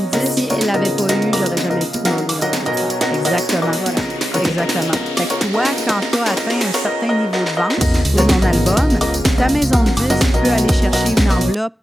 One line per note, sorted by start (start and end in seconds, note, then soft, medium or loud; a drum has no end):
0.00 0.85 B3 medium
0.00 0.13 F#4 medium
0.00 0.90 C#5 medium
0.00 2.34 D#5 medium
0.00 swell medium
0.13 0.30 C#3 medium
0.13 0.30 B3 medium
0.13 2.34 C#4 medium
0.13 0.30 F4 medium
0.13 0.30 A#4 medium
0.13 0.30 D#5 medium
0.13 snare soft
0.13 closed hi-hat medium
0.13 tambourine medium
0.13 riser medium
0.26 closed hi-hat soft
0.26 tambourine soft
0.35 0.69 C#2 medium
0.35 2.34 G#4 medium
0.35 open hi-hat loud
0.50 0.60 C#3 medium
0.50 0.60 B3 medium
0.50 0.60 F4 medium
0.50 0.60 A#4 medium
0.50 0.60 C#5 medium
0.50 closed hi-hat medium
0.50 tambourine medium
0.61 snare soft
0.61 closed hi-hat medium
0.61 tambourine medium
0.74 1.04 G#1 medium
0.74 1.06 C#3 medium
0.74 1.06 B3 medium
0.74 1.06 F4 medium
0.74 1.06 A#4 medium
0.74 1.06 D#5 loud
0.74 closed hi-hat soft
0.74 tambourine soft
0.85 2.34 F5 medium
0.85 open hi-hat loud
0.98 closed hi-hat medium
0.98 tambourine medium
1.08 1.19 G#1 medium
1.08 1.26 C#3 medium
1.08 1.26 B3 medium
1.08 1.26 F4 medium
1.08 1.26 A#4 medium
1.08 1.26 D#5 loud
1.08 snare medium
1.08 closed hi-hat medium
1.08 tambourine medium
1.22 closed hi-hat soft
1.22 tambourine soft
1.33 1.51 C#2 medium
1.33 1.44 C#3 loud
1.33 1.44 B3 medium
1.33 1.44 F4 medium
1.33 1.44 A#4 medium
1.33 1.44 D#5 loud
1.33 open hi-hat loud
1.33 high woodblock medium
1.46 closed hi-hat medium
1.46 tambourine medium
1.57 1.89 C#2 medium
1.57 snare medium
1.57 closed hi-hat medium
1.57 tambourine medium
1.70 1.80 C#3 medium
1.70 1.80 B3 medium
1.70 1.80 F4 medium
1.70 1.80 A#4 medium
1.70 1.80 D#5 medium
1.70 tambourine soft
1.81 open hi-hat loud
1.93 2.02 C#2 medium
1.93 closed hi-hat medium
1.93 tambourine medium
1.93 high conga medium
2.05 2.22 F#3 medium
2.05 2.22 C#4 medium
2.05 2.22 F#4 medium
2.05 3.97 F#4 medium
2.05 2.22 A#4 medium
2.05 2.22 F5 medium
2.05 snare medium
2.05 closed hi-hat medium
2.05 tambourine medium
2.18 4.74 C#5 loud
2.18 closed hi-hat soft
2.18 tambourine soft
2.26 2.61 F#1 medium
2.26 3.25 G#5 medium
2.26 3.25 A#5 medium
2.26 open hi-hat loud
2.26 high woodblock medium
2.41 2.51 F#3 medium
2.41 2.52 C#4 medium
2.41 2.52 F#4 medium
2.41 2.52 A#4 medium
2.41 2.52 D#5 loud
2.41 closed hi-hat medium
2.41 tambourine medium
2.53 snare medium
2.53 closed hi-hat medium
2.53 tambourine medium
2.65 2.96 B1 medium
2.65 2.98 B2 medium
2.65 2.98 B3 medium
2.65 2.98 F#4 medium
2.65 2.98 A#4 medium
2.65 2.98 D#5 loud
2.65 closed hi-hat soft
2.65 tambourine soft
2.77 4.74 B3 medium
2.77 open hi-hat loud
2.90 closed hi-hat medium
2.90 tambourine medium
3.01 3.11 F#1 medium
3.01 3.18 B2 medium
3.01 3.18 B3 medium
3.01 3.18 F#4 medium
3.01 3.18 A#4 medium
3.01 3.18 D#5 loud
3.01 snare medium
3.01 closed hi-hat medium
3.01 tambourine medium
3.14 closed hi-hat soft
3.14 tambourine soft
3.21 3.43 B1 loud
3.21 3.36 B2 medium
3.21 3.36 B3 medium
3.21 3.36 F#4 medium
3.21 3.36 A#4 medium
3.21 6.18 D#5 medium
3.21 3.36 D#5 loud
3.21 open hi-hat loud
3.38 closed hi-hat medium
3.38 tambourine medium
3.49 3.81 B1 loud
3.49 snare medium
3.49 closed hi-hat medium
3.49 tambourine medium
3.62 3.71 B2 medium
3.62 3.71 B3 medium
3.62 3.72 F#4 medium
3.62 3.72 A#4 medium
3.62 3.71 D#5 medium
3.62 tambourine soft
3.62 high woodblock medium
3.73 open hi-hat loud
3.86 3.94 B1 medium
3.86 closed hi-hat medium
3.86 tambourine medium
3.86 high conga medium
3.97 4.14 C#3 medium
3.97 4.14 B3 medium
3.97 6.18 C#4 medium
3.97 4.14 F4 medium
3.97 4.14 A#4 medium
3.97 4.14 D#5 medium
3.97 kick loud
3.97 snare medium
3.97 closed hi-hat medium
3.97 tambourine medium
4.10 closed hi-hat soft
4.10 tambourine soft
4.20 4.53 C#2 medium
4.20 6.18 G#4 medium
4.20 snare medium
4.20 open hi-hat loud
4.34 4.44 C#3 medium
4.34 4.43 B3 medium
4.34 4.44 F4 medium
4.34 4.43 A#4 medium
4.34 4.43 C#5 medium
4.34 closed hi-hat medium
4.34 tambourine medium
4.44 6.18 F5 medium
4.44 kick loud
4.44 snare medium
4.44 closed hi-hat medium
4.44 tambourine medium
4.58 4.88 G#1 medium
4.58 4.90 C#3 medium
4.58 4.90 B3 medium
4.58 4.90 F4 medium
4.58 4.90 A#4 medium
4.58 4.90 D#5 medium
4.58 closed hi-hat soft
4.58 tambourine soft
4.69 snare medium
4.69 open hi-hat loud
4.82 closed hi-hat medium
4.82 tambourine medium
4.93 5.03 G#1 medium
4.93 5.10 C#3 medium
4.93 5.10 B3 medium
4.93 5.10 F4 medium
4.93 5.10 A#4 medium
4.93 5.10 D#5 medium
4.93 kick loud
4.93 snare medium
4.93 closed hi-hat medium
4.93 tambourine medium
5.06 closed hi-hat soft
5.06 tambourine soft
5.17 5.35 C#2 loud
5.17 snare medium
5.17 open hi-hat loud
5.17 high woodblock medium
5.30 5.40 C#3 medium
5.30 5.39 B3 medium
5.30 5.39 F4 medium
5.30 5.39 A#4 medium
5.30 5.39 C#5 loud
5.30 closed hi-hat medium
5.30 tambourine medium
5.41 5.73 C#2 loud
5.41 kick loud
5.41 snare medium
5.41 closed hi-hat medium
5.41 tambourine medium
5.53 5.86 C#3 medium
5.53 5.86 B3 medium
5.53 5.86 F4 medium
5.53 5.86 A#4 medium
5.53 5.86 D#5 medium
5.53 tambourine soft
5.65 snare medium
5.65 open hi-hat loud
5.78 5.86 C#2 medium
5.78 closed hi-hat medium
5.78 tambourine medium
5.78 high conga medium
5.89 6.06 C#3 medium
5.89 6.06 A#3 medium
5.89 6.06 F4 medium
5.89 6.85 F#4 medium
5.89 6.06 A#4 medium
5.89 6.06 D#5 loud
5.89 kick loud
5.89 snare medium
5.89 closed hi-hat medium
5.89 tambourine medium
6.02 6.85 A#5 medium
6.02 snare medium
6.02 closed hi-hat soft
6.02 tambourine soft
6.13 6.45 F#1 loud
6.13 kick medium
6.13 snare medium
6.13 open hi-hat loud
6.13 high woodblock medium
6.18 6.85 C#5 medium
6.22 6.35 C#3 medium
6.22 6.35 A#3 medium
6.22 6.35 F4 medium
6.22 6.35 A#4 medium
6.22 6.35 C#5 loud
6.22 6.85 G#5 medium
6.22 snare medium
6.22 closed hi-hat medium
6.22 tambourine medium
6.37 6.54 C#3 medium
6.37 6.54 A#3 medium
6.37 6.54 F4 medium
6.37 6.54 A#4 medium
6.37 6.54 D#5 loud
6.37 kick loud
6.37 snare medium
6.37 closed hi-hat medium
6.37 tambourine medium
6.50 6.80 B1 medium
6.50 snare medium
6.50 closed hi-hat soft
6.50 tambourine soft
6.61 6.85 B3 medium
6.61 snare loud
6.61 open hi-hat loud
6.74 6.83 C#3 medium
6.74 6.83 B3 medium
6.74 6.83 F4 medium
6.74 6.83 A#4 medium
6.74 6.83 C#5 loud
6.74 snare medium
6.74 closed hi-hat soft
6.74 tambourine medium
6.82 7.02 C#3 medium
6.82 7.02 B3 medium
6.82 7.02 F4 medium
6.82 7.02 A#4 medium
6.82 6.85 D#5 medium
6.82 7.02 D#5 loud
7.09 7.26 C#3 loud
7.09 7.26 B3 medium
7.09 7.26 F4 medium
7.09 7.26 A#4 medium
7.09 7.26 D#5 loud
7.33 7.50 C#3 medium
7.33 7.50 B3 medium
7.33 7.50 F4 medium
7.33 7.50 A#4 medium
7.33 7.50 D#5 medium
7.33 snare medium
7.46 snare medium
7.57 7.74 C#3 loud
7.57 7.74 B3 medium
7.57 7.74 F4 medium
7.57 7.74 A#4 medium
7.57 7.74 D#5 loud
7.70 snare medium
7.81 7.98 C#3 medium
7.81 7.98 B3 medium
7.81 10.02 C#4 medium
7.81 7.98 F4 medium
7.81 7.98 A#4 medium
7.81 7.98 D#5 loud
7.81 kick loud
7.81 closed hi-hat medium
7.81 crash medium
7.81 tambourine medium
7.81 sub drop medium
7.81 high conga medium
7.94 snare soft
7.94 closed hi-hat soft
7.94 tambourine soft
8.05 8.37 C#2 loud
8.05 open hi-hat loud
8.05 tambourine medium
8.17 8.28 C#3 medium
8.17 8.28 B3 medium
8.17 8.28 F4 medium
8.17 10.02 G#4 medium
8.17 8.28 A#4 medium
8.17 8.28 C#5 loud
8.17 10.02 F5 medium
8.17 snare medium
8.17 closed hi-hat medium
8.17 tambourine medium
8.17 high conga medium
8.29 kick loud
8.29 snare loud
8.29 closed hi-hat medium
8.29 tambourine medium
8.42 8.72 G#1 medium
8.42 8.74 C#3 medium
8.42 8.74 B3 medium
8.42 8.74 F4 medium
8.42 8.74 A#4 medium
8.42 8.74 D#5 loud
8.42 closed hi-hat soft
8.42 tambourine soft
8.53 open hi-hat loud
8.53 tambourine medium
8.53 high conga medium
8.65 snare soft
8.65 closed hi-hat medium
8.65 tambourine medium
8.77 8.87 G#1 medium
8.77 8.94 C#3 loud
8.77 8.94 B3 medium
8.77 8.94 F4 medium
8.77 8.94 A#4 medium
8.77 8.94 D#5 loud
8.77 kick loud
8.77 closed hi-hat medium
8.77 tambourine medium
8.90 snare medium
8.90 closed hi-hat soft
8.90 tambourine soft
8.90 high conga medium
9.01 9.19 C#2 medium
9.01 9.12 C#3 loud
9.01 9.12 B3 medium
9.01 9.12 F4 medium
9.01 9.12 A#4 medium
9.01 9.12 D#5 loud
9.01 open hi-hat loud
9.01 tambourine medium
9.01 high woodblock medium
9.14 closed hi-hat medium
9.14 tambourine medium
9.25 9.57 C#2 loud
9.25 kick loud
9.25 snare loud
9.25 closed hi-hat medium
9.25 tambourine medium
9.38 9.48 C#3 medium
9.38 9.48 B3 medium
9.38 9.48 F4 medium
9.38 9.48 A#4 medium
9.38 9.48 D#5 medium
9.38 tambourine soft
9.38 high conga loud
9.48 open hi-hat loud
9.48 tambourine medium
9.62 9.70 C#2 medium
9.62 closed hi-hat medium
9.62 tambourine medium
9.73 9.90 F#3 medium
9.73 9.90 C#4 medium
9.73 9.90 F#4 medium
9.73 11.54 F#4 medium
9.73 9.90 A#4 medium
9.73 9.90 F5 loud
9.73 kick loud
9.73 closed hi-hat medium
9.73 tambourine medium
9.73 high conga loud
9.86 11.54 C#5 medium
9.86 snare soft
9.86 closed hi-hat soft
9.86 tambourine soft
9.94 10.29 F#1 medium
9.94 10.93 G#5 medium
9.94 open hi-hat loud
9.94 tambourine medium
9.94 high woodblock medium
10.06 10.20 F#3 medium
10.06 10.20 C#4 medium
10.06 10.20 F#4 medium
10.06 10.20 A#4 medium
10.06 10.20 D#5 loud
10.06 10.93 A#5 medium
10.06 snare medium
10.06 closed hi-hat medium
10.06 tambourine medium
10.10 tambourine medium
10.10 high conga medium
10.21 kick loud
10.21 snare loud
10.21 closed hi-hat medium
10.21 tambourine medium
10.33 10.64 B1 loud
10.33 10.66 B2 medium
10.33 10.66 B3 medium
10.33 10.66 F#4 medium
10.33 10.66 A#4 medium
10.33 10.66 D#5 loud
10.33 closed hi-hat soft
10.33 tambourine soft
10.45 11.54 B3 medium
10.45 open hi-hat loud
10.45 tambourine medium
10.45 high conga loud
10.58 closed hi-hat soft
10.58 closed hi-hat medium
10.58 tambourine medium
10.68 10.79 F#1 medium
10.68 10.86 B2 medium
10.68 10.86 B3 medium
10.68 10.86 F#4 medium
10.68 10.86 A#4 medium
10.68 10.86 D#5 loud
10.68 kick loud
10.68 closed hi-hat medium
10.68 open hi-hat medium
10.68 tambourine medium
10.82 closed hi-hat soft
10.82 tambourine soft
10.82 high conga medium
10.93 11.11 B1 medium
10.93 11.04 B2 medium
10.93 11.04 B3 medium
10.93 11.04 F#4 medium
10.93 11.04 A#4 medium
10.93 11.04 D#5 loud
10.93 snare loud
10.93 open hi-hat loud
10.93 tambourine medium
11.00 11.54 D#5 loud
11.06 closed hi-hat medium
11.06 tambourine medium
11.17 11.49 B1 loud
11.17 kick loud
11.17 snare loud
11.17 closed hi-hat medium
11.17 tambourine medium
11.17 tambourine soft
11.30 11.40 B2 medium
11.30 11.40 B3 medium
11.30 11.40 F#4 medium
11.30 11.40 A#4 medium
11.30 11.40 D#5 medium
11.30 snare loud
11.30 tambourine soft
11.30 tambourine medium
11.30 tambourine soft
11.30 high conga loud
11.30 high woodblock medium
11.41 open hi-hat loud